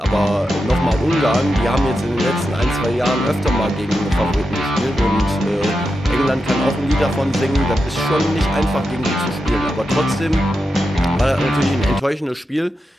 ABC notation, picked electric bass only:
X:1
M:4/4
L:1/8
Q:1/4=140
K:Cdor
V:1 name="Picked electric bass" clef=bass
G,,, G,,, G,,, F,,, G,,, D,, G,,, G,,,- | G,,, G,,, F,, G,,, D,, G,,, C,, G,,, | G,,, G,,, G,,, F,,, G,,, D,, G,,, G,,,- | G,,, G,,, F,, G,,, D,, G,,, C,, G,,, |
G,,, G,,, G,,, F,,, G,,, D,, G,,, G,,,- | G,,, G,,, F,, G,,, D,, G,,, C,, G,,, | G,,, G,,, G,,, F,,, G,,, D,, G,,, G,,, |]